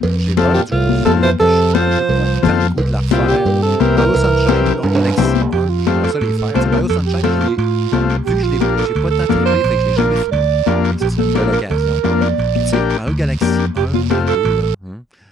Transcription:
0.03 F2, cowbell, high conga, long guiro
0.37 C3 C4 F4 A4, high conga, short guiro
0.54 A#2 G4, short guiro
0.72 C2 A2 F4, cowbell, high conga, long guiro
0.89 high conga
1.05 F2 C3 C4 F4 A4, high conga, low timbale, short guiro
1.23 E3 C5, short guiro
1.40 F2 C3 A4, cowbell, long guiro
1.74 F3 C4 F4 A4 C5, high conga, short guiro
1.91 short guiro
2.09 C2, cowbell, high conga, long guiro
2.43 F2 C4 F4 A4, high conga, low conga, short guiro
2.60 short guiro
2.77 C2, cowbell, high conga, long guiro
3.11 A#2 C4 E4 F4 G4, high conga, short guiro
3.28 A#2 G4, short guiro
3.45 G2, cowbell, high conga, long guiro
3.63 C3 A4
3.80 C2 E3 C4 E4 G4 A#4, high conga, short guiro
3.97 E3 A#4, high conga, short guiro
4.14 C2, cowbell, high conga, long guiro
4.48 C4 E4 G4, high conga, short guiro
4.66 low conga, short guiro
4.83 G2, cowbell, high conga, high timbale, long guiro
4.95 high timbale
5.06 high timbale
5.17 C2 C4 E4 G4, high conga, low conga, low timbale, short guiro
5.35 high conga, short guiro
5.41 low timbale
5.52 F2 G4, high conga, high timbale, long guiro
5.69 F4
5.87 A3 C4 F4 G4, high conga, high timbale, short guiro
6.04 A4, high timbale, short guiro
6.21 A2, high conga, high timbale, long guiro
6.38 A4
6.54 C2 A3 C4 F4 C5, high conga, high timbale, low timbale, short guiro
6.72 A#4, high conga, high timbale, short guiro
6.89 F2 A4, high conga, high timbale, long guiro
7.06 G4
7.23 A3 C4 F4 A4, high conga, high timbale, short guiro
7.40 F4, high timbale, short guiro
7.57 A2 F4, high conga, high timbale, long guiro
7.92 C2 A3 C4 F4, high conga, high timbale, low timbale, short guiro
8.10 high timbale, short guiro
8.25 A#1 G4, high conga, high timbale, long guiro
8.43 F4
8.60 A#3 D4 F4 G4, high conga, high timbale, short guiro
8.76 A4, high timbale, short guiro
8.95 D2, high conga, high timbale, long guiro
9.10 A4
9.29 F2 A#3 D4 F4, high conga, high timbale, short guiro
9.45 C5, high timbale, short guiro
9.64 A#1, high conga, high timbale, long guiro
9.96 A#3 D4 F4 A#4, high conga, high timbale, short guiro
10.15 high timbale, short guiro
10.31 D2 D5, high conga, high timbale, long guiro
10.66 F2 A#3 D4 F4, high conga, high timbale, low timbale, short guiro
10.84 high timbale, short guiro
11.01 A#1 G4, high conga, high timbale, long guiro
11.18 A4, high conga
11.35 A#3 D4 F4, high conga, high timbale, short guiro
11.52 A#4, high timbale, short guiro
11.70 D2 A#4, high conga, high timbale, long guiro
12.03 F2 A#3 D4 F4, high conga, high timbale, low timbale, short guiro
12.21 D5, high conga, high timbale, short guiro
12.38 A#1, high conga, high timbale, long guiro
12.56 high conga
12.73 A#3 D4 G4, high conga, high timbale, short guiro
12.90 high timbale, short guiro
13.07 D2, high conga, high timbale, long guiro
13.41 F2 A#3 D4 G4, high conga, high timbale, short guiro
13.59 high timbale, short guiro
13.75 F1 G4, high conga, high timbale, long guiro
13.94 F4, high conga
14.10 A3 C4 F4 G4, high conga, high timbale, short guiro
14.27 A4, high timbale, short guiro
14.43 A1, high conga, high timbale, long guiro
14.62 A4

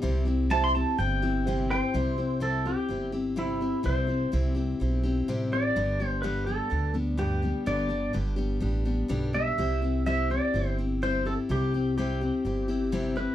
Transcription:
0.02 C2 C3 G3 C4 E4 G4
0.25 C4 E4 G4
0.50 C3 G3 C4 E4 G4 C5 E5 A5
0.64 C6
0.74 C4 E4 G4 A5
0.98 G1 G3 C4 E4 G4 G5
1.22 C4 E4 G4
1.46 C3 G3 C4 E4 G4 C5 G5
1.70 C4 E4 G4 C5 G5
1.94 C2 C3 G3 C4 E4 G4
2.18 C4 E4 G4
2.40 C3 G3 C4 E4 G4 A4
2.65 C4 E4 G4
2.89 G1 G3 C4 E4 G4
3.12 C4 E4 G4
3.36 C3 G3 C4 E4 G4
3.61 C4 E4 G4
3.83 C2 C3 G3 C4 E4 G4 C5
4.07 C4 E4 G4
4.32 C2 C3 G3 C4 E4 G4
4.55 C4 E4 G4
4.80 B1 G3 C4 E4 G4
5.03 C4 E4 G4
5.28 A1 C3 G3 C4 E4 G4
5.52 C4 E4 G4 D5
5.76 G1 G2 D3 G3 B3 D4 G4
6.00 G3 B3 D4 G4
6.08 C5
6.22 G2 D3 G3 B3 D4 G4 B4
6.46 G3 B3 D4 G4 A4
6.70 D2 G3 B3 D4 G4
6.94 G3 B3 D4 G4
7.17 G2 D3 G3 B3 D4 G4
7.42 G3 B3 D4 G4
7.66 G1 G2 D3 G3 B3 D4 G4 D5
7.89 G3 B3 D4 G4
8.13 G1 G2 D3 G3 B3 D4 G4
8.36 G3 B3 D4 G4
8.60 A1 G3 B3 D4 G4
8.85 G3 B3 D4 G4
9.08 B1 G2 D3 G3 B3 D4 G4
9.33 G3 B3 D4 G4 E5
9.58 C2 C3 G3 C4 E4 G4
9.82 C4 E4 G4
10.06 C3 G3 C4 E4 G4 E5
10.30 C4 E4 G4 D5
10.54 G1 G3 C4 E4 G4
10.78 C4 E4 G4
11.02 C3 G3 C4 E4 G4 C5
11.25 C4 E4 G4 A4
11.49 C2 C3 G3 C4 E4 G4
11.74 C4 E4 G4
11.98 C3 G3 C4 E4 G4
12.21 C4 E4 G4
12.45 G1 G3 C4 E4 G4
12.68 C4 E4 G4
12.92 C3 G3 C4 E4 G4
13.16 E4 G4 B4

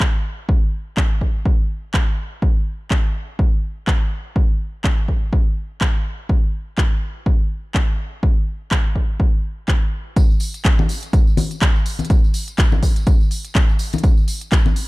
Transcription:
0.00 kick, clap
0.49 kick
0.97 kick, clap
1.21 kick
1.46 kick
1.94 kick, clap
2.42 kick
2.91 kick, clap
3.39 kick
3.87 kick, clap
4.36 kick
4.84 kick, clap
5.08 kick
5.33 kick
5.81 kick, clap
6.29 kick
6.78 kick, clap
7.26 kick
7.75 kick, clap
8.23 kick
8.71 kick, clap
8.96 kick
9.20 kick
9.68 kick, clap
10.16 kick, closed hi-hat, tambourine
10.30 tambourine
10.40 open hi-hat, tambourine
10.54 closed hi-hat, tambourine
10.65 kick, clap, closed hi-hat, tambourine
10.78 tambourine, high conga
10.89 open hi-hat, tambourine
11.02 closed hi-hat, tambourine
11.13 kick, closed hi-hat, tambourine
11.27 tambourine
11.37 open hi-hat, tambourine, high conga
11.51 closed hi-hat, tambourine
11.62 kick, clap, closed hi-hat, tambourine
11.76 tambourine
11.86 open hi-hat, tambourine
11.99 closed hi-hat, tambourine, high conga
12.05 closed hi-hat
12.10 kick, closed hi-hat, tambourine
12.24 tambourine
12.34 open hi-hat, tambourine
12.48 closed hi-hat, tambourine
12.58 kick, clap, closed hi-hat, tambourine
12.72 tambourine, high conga
12.83 kick, open hi-hat, tambourine
12.96 closed hi-hat, tambourine
13.06 kick, closed hi-hat, tambourine
13.20 tambourine
13.31 open hi-hat, tambourine
13.44 closed hi-hat, tambourine
13.55 kick, clap, closed hi-hat, tambourine
13.69 tambourine
13.79 open hi-hat, tambourine
13.93 closed hi-hat, tambourine, high conga
13.98 closed hi-hat
14.03 kick, closed hi-hat, tambourine
14.17 tambourine
14.28 open hi-hat, tambourine
14.41 closed hi-hat, tambourine
14.52 kick, clap, closed hi-hat, tambourine
14.66 tambourine, high conga
14.76 open hi-hat, tambourine

